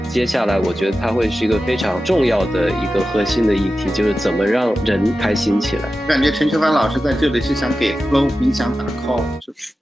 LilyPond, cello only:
\new Staff \with { instrumentName = "Cello" } { \time 4/4 \key cis \mixolydian \tempo 4 = 102 fis4. ais4 b8 cis'8 cis'8 | dis'8 eis'8 eis'8 dis'4 cis'4 b8 | ais4. cis'4 gis4 ais8 | ais8 cis'4 dis'8 gis4 ais4 | }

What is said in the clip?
接下来，我觉得它会是一个非常重要的一个核心的议题，就是怎么让人开心起来。我感觉陈秋帆老师在这里是想给 Flow 冥想打 call，是不是？